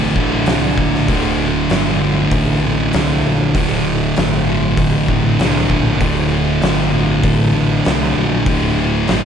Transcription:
Already playing: A1 D2 A2 D3
0.16 A2 D3, kick
0.20 D2
0.46 C2 D2 A2, snare, open hi-hat
0.50 D3
0.78 A#1, kick
0.95 snare
1.08 D1 D2, kick, open hi-hat
1.12 A2 D3
1.70 G1, snare, open hi-hat
2.00 D2 A2 D3
2.31 A1, kick, open hi-hat
2.62 D2 A2 D3
2.93 C2 D2 A2 D3, snare, open hi-hat
3.26 A#1
3.55 D1 D2 A2 D3, kick, open hi-hat
4.16 G1, snare, open hi-hat
4.47 D2 A2 D3
4.77 A1, kick, open hi-hat
5.08 D2 A2 D3, kick
5.38 C2 D2 A2 D3, snare, open hi-hat
5.70 A#1, kick
5.99 D1 D2 A2, kick, open hi-hat
6.03 D3
6.62 G1, snare, open hi-hat
6.92 D2 A2 D3
7.23 A1, kick, open hi-hat
7.54 A2 D3
7.59 D2
7.85 C2 D2 A2 D3, snare, open hi-hat
8.16 A#1
8.46 D1 D2 A2, kick, open hi-hat
8.50 D3
9.08 G1, snare, open hi-hat

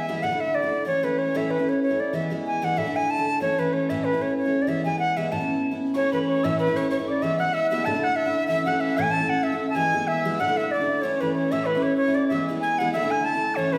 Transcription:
Already playing: E5
0.08 E3 G#3 B3 E4
0.23 D2 A2 D3 A3 D4 E4 F#5
0.31 D3 A3 D4 E4
0.40 E5
0.55 D5
0.62 D3 A3 D4 E4
0.85 E3 A3 C#4 E4 C#5
1.03 E3 A3 C#4 E4 B4
1.18 C#5
1.35 A2 E3 A3 C#4 E4 E5
1.51 B4
1.58 A3 C#4 E4
1.69 C#5
1.83 C#5
1.90 A3 C#4 E4
2.00 D5
2.13 E3 G#3 B3 E4 E5
2.30 E3 G#3 B3 E4
2.47 G#5
2.62 E3 G#3 B3 E4 F#5
2.76 D2 A2 D3 A3 D4 E4 E5
2.85 D3 A3 D4 E4
2.96 G#5
3.10 A5
3.17 D3 A3 D4 E4
3.40 E3 A3 C#4 E4 C#5
3.58 E3 A3 C#4 E4 B4
3.73 C#5
3.89 A2 E3 A3 C#4 E4 E5
4.04 B4
4.13 A3 C#4 E4
4.22 C#5
4.38 C#5
4.45 A3 C#4 E4
4.62 D5
4.67 E3 G#3 B3 E4 E5
4.85 E3 G#3 B3 E4 G#5
4.99 F#5
5.16 E3 G#3 B3 E4 E5
5.32 A2 E3 B3 C#4 E4 A5
5.39 B3 C#4 E4
5.71 B3 C#4 E4
5.94 E3 A3 C#4 E4 C#5 C#6
6.12 E3 A3 C#4 E4 B4 B5
6.24 C#5 B5 C#6
6.43 A2 E3 A3 C#4 E4 E5 E6
6.59 B4 B5
6.67 A3 C#4 E4
6.76 C#5 C#6
6.90 C#5 C#6
6.99 A3 C#4 E4
7.08 D5 D6
7.22 E3 G#3 B3 E4 E5 E6
7.39 E3 G#3 B3 E4 F#5 F#6
7.53 E5 E6
7.70 E3 G#3 B3 E4 E5 E6
7.85 D2 A2 D3 A3 D4 E4 A5 A6
7.94 D3 A3 D4 E4
8.02 F#5 F#6
8.16 E5 E6
8.26 D3 A3 D4 E4
8.47 E3 A3 C#4 E4 E5 E6
8.65 E3 A3 C#4 E4 F#5 F#6
8.80 E5 E6
8.97 A2 E3 A3 C#4 E4 G#5 G#6
9.11 A5 A6
9.20 A3 C#4 E4
9.29 F#5
9.43 E5 E6
9.52 A3 C#4 E4
9.70 A5
9.75 E3 G#3 B3 E4 G#5 G#6
9.93 E3 G#3 B3 E4
10.08 E5 E6
10.25 E3 G#3 B3 E4
10.39 D2 A2 D3 A3 D4 E4 F#5 F#6
10.47 D3 A3 D4 E4
10.57 E5 E6
10.71 D5 D6
10.79 D3 A3 D4 E4
11.02 E3 A3 C#4 E4 C#5 C#6
11.21 E3 A3 C#4 E4 B4 B5
11.35 C#5 C#6
11.51 A2 E3 A3 C#4 E4 E5 E6
11.64 B4 B5 C#6
11.75 A3 C#4 E4
11.81 C#5 D6
11.86 C#6
11.97 C#5 C#6
12.07 A3 C#4 E4
12.15 D5 D6
12.28 E3 G#3 E5
12.32 B3 E4 E6
12.48 E3 G#3 B3 E4
12.60 G#5 G#6
12.78 E3 G#3 B3 E4 F#5
12.93 D2 A2 D3 A3 D4 E4 E5 E6
13.02 D3 A3 D4 E4
13.10 G#5 G#6
13.24 A5 A6
13.34 D3 A3 D4 E4
13.54 E3 A3 C#5 C#6 D6
13.58 C#4 E4
13.73 E3 B4

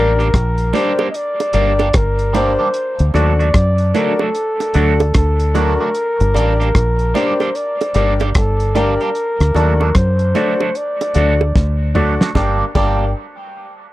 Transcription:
Already playing: A1 G3 A#3 D4 G4 A#4 D5
0.19 G3 A#3 D4 G4, closed hi-hat
0.34 A#1, kick, cross-stick, closed hi-hat
0.58 closed hi-hat
0.73 G3 A#3 D4 G4 A#4 C5 D5, closed hi-hat, low bongo
0.99 G3 A#3 D4 G4, high bongo
1.10 D#5
1.14 D5, closed hi-hat
1.40 closed hi-hat, high bongo
1.53 G1 G3 A#3 D4 G4 A#4 D5, closed hi-hat, high bongo
1.79 G3 A#3 D4 G4, closed hi-hat, high bongo
1.93 G1 A#4, kick, cross-stick, closed hi-hat
2.19 closed hi-hat
2.33 G3 A#3 D4 G4 A#4 C5 D5, cross-stick, closed hi-hat, low bongo
2.59 G3 A#3 D4 G4
2.74 closed hi-hat
2.99 D2, closed hi-hat
3.14 D#2 F#3 A3 D4 F#4 A4 D5, closed hi-hat, high bongo
3.39 F#3 A3 D4 F#4 D5, closed hi-hat
3.54 F#2, kick, cross-stick, closed hi-hat
3.78 closed hi-hat
3.94 F#3 A3 D4 F#4 A4 A#4 D5, closed hi-hat, low bongo
4.19 F#3 A3 D4 F#4 A4, high bongo
4.35 closed hi-hat
4.60 closed hi-hat, high bongo
4.74 D2 F#3 A3 D4 F#4 A4 D5, closed hi-hat, high bongo
5.00 closed hi-hat, high bongo
5.14 D2 A4, kick, cross-stick, closed hi-hat
5.40 closed hi-hat
5.54 F#3 A3 D4 F#4 A4 A#4 D5, closed hi-hat, low bongo
5.80 F#3 A3 D4 F#4
5.95 closed hi-hat
6.20 G1, closed hi-hat
6.34 A1 G3 A#3 D4 G4 A#4 D5, closed hi-hat, high bongo
6.60 G3 A#3 D4 G4, closed hi-hat
6.75 A#1, kick, cross-stick, closed hi-hat
6.99 closed hi-hat
7.14 G3 A#3 D4 G4 A#4 C5 D5, closed hi-hat, low bongo
7.40 G3 A#3 D4 G4, closed hi-hat, high bongo
7.55 D5, closed hi-hat
7.81 closed hi-hat, high bongo
7.94 G1 G3 A#3 D4 G4 A#4 D5, closed hi-hat, high bongo
8.20 G3 A#3 D4 G4, closed hi-hat, high bongo
8.35 G1 A4, kick, cross-stick, closed hi-hat
8.60 closed hi-hat
8.75 G3 A#3 D4 G4 A#4 D5, cross-stick, closed hi-hat, low bongo
9.01 G3 A#3 D4 G4, closed hi-hat
9.15 closed hi-hat
9.40 D2, cross-stick, closed hi-hat
9.54 D#2 F#3 A3 D4 F#4 A4 D5, closed hi-hat, high bongo
9.80 F#3 A3 D4 F#4, high bongo
9.95 F#2 C5, kick, cross-stick, closed hi-hat
10.19 closed hi-hat
10.34 F#3 A3 D4 F#4 A4 D5, closed hi-hat, low bongo
10.60 F#3 A3 D4 F#4, high bongo
10.75 D5, closed hi-hat
11.01 closed hi-hat, high bongo
11.14 D2 F#3 A3 D4 F#4 A4 D5, closed hi-hat, high bongo
11.41 high bongo
11.55 D2, kick, snare
11.94 F#3 A3 D4 F#4 A4 D5, mid tom, low bongo
12.21 F#3 A3 D4 F#4, snare
12.35 G1 G3 A#3 D4 G4 A#4 D5 G5, kick, snare, high bongo
12.75 G1 G3 A#3 D4 G4 A#4 D5 G5, kick, crash, high bongo

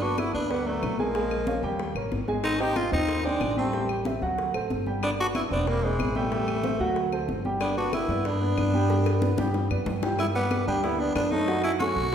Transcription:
Already playing: G1
0.02 B3 D4 F#4 B4 D5, high bongo, high conga
0.18 B3 E4, high bongo, high conga, claves
0.34 D2 B3 D4 B4 D5, high bongo, high conga
0.50 G3 B3, high bongo, high conga
0.66 F#3 A3 B3 B4 D5, high bongo, high conga
0.83 A#1, high bongo, low bongo, high conga, claves
0.99 F3 G#3 A#3 G#4 G#5, high conga
1.15 G#3 G#4 G#5, high bongo, high conga
1.31 high bongo, high conga, claves
1.47 C#4 C#5 F5, high bongo, high conga
1.63 D#2 G3 G4 G5, high bongo, high conga
1.80 high bongo, high conga
1.95 A1 A#3 A#4 C#5, high bongo, high conga, claves
2.12 G#1, high bongo, low bongo, high conga
2.28 G#3 G#4 G#5, high conga
2.44 C4 D#4, high bongo, high conga, claves
2.60 C4 D#4 G4 C5 D#5, high bongo, high conga
2.76 C4 F4, high bongo, high conga, claves
2.92 D#2 C4 D#4 C5 D#5, high bongo, high conga
3.08 high bongo, high conga
3.24 G#3 C4 D4 C5 G5, high bongo, high conga
3.40 A1, high bongo, low bongo, high conga, claves
3.57 G3 A3 C4 G4 G5, high conga
3.73 G3 G4 G5, high bongo, high conga
3.89 high bongo, high conga, claves
4.05 C4 C5 E5, high bongo, high conga
4.21 D2 F#3 F#4 F#5, high bongo, high conga
4.38 high bongo, high conga
4.54 A1 A3 A4 C5, high bongo, high conga, claves
4.70 G1, high bongo, low bongo, high conga
4.86 G3 G4 G5, high conga
5.03 B3 D4, high bongo, high conga, claves
5.19 B3 D4 F#4 B4 D5, high bongo, high conga
5.35 B3 E4, high bongo, high conga, claves
5.51 E1 B3 C4 D4 C5 D5, high bongo, high conga
5.67 G3 A#3, high bongo, high conga
5.83 E3 G#3 C4 C5 D5, high bongo, high conga
5.99 A1, high bongo, low bongo, high conga, claves
6.15 E3 G3 A3 G4 G5, high conga
6.31 G3 G4 G5, high bongo, high conga
6.48 high bongo, high conga, claves
6.64 C4 C5 E5, high bongo, high conga
6.80 D2 F#3 F#4 F#5, high bongo, high conga
6.96 high bongo, high conga
7.12 A3 A4 C5, high bongo, high conga, claves
7.28 G1, high bongo, low bongo, high conga
7.45 G3 G4 G5, high conga
7.61 B3 D4, high bongo, high conga, claves
7.77 B3 D4 F#4 B4 D5, high bongo, high conga
7.93 B3 E4, high bongo, high conga, claves
8.08 G2 B3 B4 D5, high bongo, high conga
8.25 B3 D4, high bongo, high conga
8.42 B3 B4 D5, high bongo, high conga
8.57 G2, high bongo, low bongo, high conga, claves
8.74 G3 G4 G5, high conga
8.90 G3 G4 G5, high bongo, high conga
9.06 high bongo, high conga, claves
9.22 B3 B4 D5, low bongo, high conga
9.38 G2 G3 G4 G5, low bongo, high conga
9.54 low bongo
9.70 F#2 B3 B4 D5, claves
9.86 G2, low bongo, low conga
10.02 G3 G4 G5, low bongo, low conga
10.18 B3 E4, high bongo, high conga, claves
10.35 G3 B3 B4 D5, high bongo, high conga
10.51 high bongo, high conga, claves
10.67 D2 G3 B3 D4 G4 G5, high bongo, high conga
10.83 B3 E4 B4 D5, high bongo, high conga
10.99 B3 D4 B4 D5, high bongo, high conga
11.15 F#2 B3 D4, high bongo, low bongo, claves
11.31 A3 D#4 A4 C#5, high conga
11.48 F#3 F#4 F#5, high bongo, high conga
11.64 C#4 E4, high bongo, high conga, claves
11.80 A3 C#4 F#4 A4 C#5, high bongo, high conga
11.96 B1, high bongo, high conga

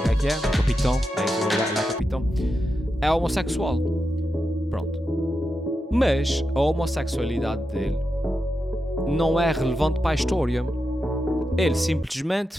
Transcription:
Already playing: E4 C#5 B5 C#6
0.05 F#1 F#4, kick, closed hi-hat, cabasa
0.20 cross-stick, cabasa
0.24 A5
0.30 open hi-hat, cabasa
0.43 E1 F#3 E4 F#4 A4 D#5, cross-stick, clap, closed hi-hat, cabasa
0.54 kick, clap, closed hi-hat, cabasa
0.64 E5
0.68 closed hi-hat, cabasa
0.78 F#1, open hi-hat, cabasa
0.93 cabasa
1.03 closed hi-hat, cabasa
1.17 F#3 E4 F#4 A4 C#5, cabasa
1.27 F#3 E4 F#4 A4 C#5, open hi-hat, cabasa
1.41 F#3 E4 F#4 A4 C#5, closed hi-hat, cabasa
1.51 F#3 E4 F#4 A4 C#5, clap, closed hi-hat, cabasa
1.59 closed hi-hat
1.66 cabasa
1.76 E4 F#4 A4 D#5, open hi-hat, cabasa
1.90 closed hi-hat, cabasa
2.00 B1 D#4 C#5 C#6, closed hi-hat, impact
2.36 B2 B3 D#4 F#4 A4 B4, closed hi-hat
2.49 closed hi-hat
2.63 closed hi-hat
2.74 closed hi-hat
2.88 cross-stick
2.98 closed hi-hat
3.22 B2 B3 D#4 F#4 A4
3.36 closed hi-hat
3.47 E3 B3 D#4 F#4 A4, closed hi-hat
3.61 cross-stick
3.71 E2 E4, closed hi-hat
3.85 E3 D#4 E4 G#4 B4, cross-stick, closed hi-hat
3.95 closed hi-hat
4.20 closed hi-hat
4.34 E3 D#4 E4 G#4 C#5, closed hi-hat
4.40 D#5
4.44 closed hi-hat
4.58 closed hi-hat
4.69 G#5, closed hi-hat
4.83 cross-stick
4.93 closed hi-hat
5.07 E3 D#4 E4 G#4 B4
5.17 E3 D#4 E4 G#4 B4
5.31 E3 D#4 E4 G#4 B4, closed hi-hat
5.42 E3 D#4 E4 G#4 B4, closed hi-hat
5.66 D#4 E4 G#4 C#5, closed hi-hat
5.80 closed hi-hat
5.91 C#2, closed hi-hat
6.15 closed hi-hat
6.29 C#3 C#4 E4 G#4 B4, closed hi-hat
6.39 C#5, closed hi-hat
6.53 closed hi-hat
6.64 closed hi-hat
6.78 B5, cross-stick
6.88 closed hi-hat
7.12 C#3 C#4 E4 G#4 B4
7.27 closed hi-hat
7.37 C#3 C#4 E4 G#4 B4, closed hi-hat
7.51 cross-stick
7.61 closed hi-hat
7.75 F#3 C#4 E4 G#4 B4, cross-stick, closed hi-hat
7.86 F#1 F#4, closed hi-hat
8.10 closed hi-hat
8.24 F#3 E4 F#4 A4 D#5, closed hi-hat
8.29 E5
8.34 closed hi-hat
8.49 closed hi-hat
8.59 closed hi-hat
8.73 A5, cross-stick
8.83 closed hi-hat
8.97 F#3 E4 F#4 A4 C#5
9.08 F#3 E4 F#4 A4 C#5, closed hi-hat
9.22 F#3 E4 F#4 A4 C#5, closed hi-hat
9.32 F#3 E4 F#4 A4 C#5, closed hi-hat
9.56 E4 F#4 A4 D#5, closed hi-hat
9.70 closed hi-hat
9.81 B1 D#4 C#5 C#6, closed hi-hat
10.05 closed hi-hat
10.19 B2 B3 D#4 F#4 A4, closed hi-hat
10.29 closed hi-hat
10.35 B4
10.44 closed hi-hat
10.54 closed hi-hat
10.68 cross-stick
10.78 closed hi-hat
11.03 B2 B3 D#4 F#4 A4
11.17 closed hi-hat
11.27 E3 B3 D#4 F#4 A4, closed hi-hat
11.41 cross-stick
11.51 E2 E4, closed hi-hat
11.66 E3 D#4 E4 G#4 B4, cross-stick, closed hi-hat
11.76 closed hi-hat
11.96 D#5

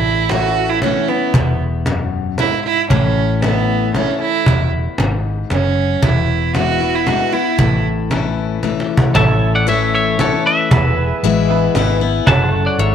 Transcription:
Already playing: A1 A2 E4
0.29 E3 A3 C#4 E4 F#4, cajon slap
0.69 E4
0.82 E3 A3 C#4 E4, cajon slap
1.08 B3 C#4 E4, cajon slap
1.34 E1 E2, cajon bass
1.86 F#2, cajon slap
2.38 G#2 E4, cajon slap
2.64 E4, cajon slap
2.90 A1 A2 C#4, cajon bass
3.42 E3 A3 B3 C#4 E4, cajon slap
3.94 E3 A3 C#4 E4, cajon slap
4.20 E4, cajon slap
4.46 E1 E2, cajon bass
4.98 G#1 G#2, cajon slap
5.50 F#1 F#2 C#4, cajon slap
5.77 cajon slap
6.03 E1 E2 E4, cajon bass
6.54 E3 G#3 B3 E4 F#4, cajon slap
6.81 B3 E4
6.95 E4
7.06 E3 G#3 B3 E4 F#4, cajon slap
7.32 B3 E4, cajon slap
7.59 A1 A2, cajon bass
8.11 E3 A3 C#4 E4, cajon slap
8.63 E3 A3 C#4 E4, cajon slap
8.80 cajon slap
8.89 cajon slap
8.97 cajon bass
9.13 A1 A2 C#4 E4 A4 C#5 E5 A5, cajon bass
9.55 D5 F#5
9.67 E3 A3 C#4 E4 C#5 E5
9.94 C#5 E5
10.19 E3 A3 C#4 E4 A4 C#5, cajon slap
10.46 B4 E5
10.71 E1 E2 B3 E4 G#4 A4 B4 E5, cajon bass
10.91 G#4
11.23 A1 E3 G#3 B3 E4, cajon slap
11.49 B3 E4 G#4 B4
11.75 G#1 E3 G#3 B3 E4, cajon slap
12.01 B3 E4
12.25 F#1 F#2 C#4 F#4 G#4 A4 B4 C#5 F#5 A5, cajon bass
12.30 F#5
12.47 A4
12.54 C#5
12.66 D5 F#5
12.78 G#1 G#2 C#5 E5, cajon slap

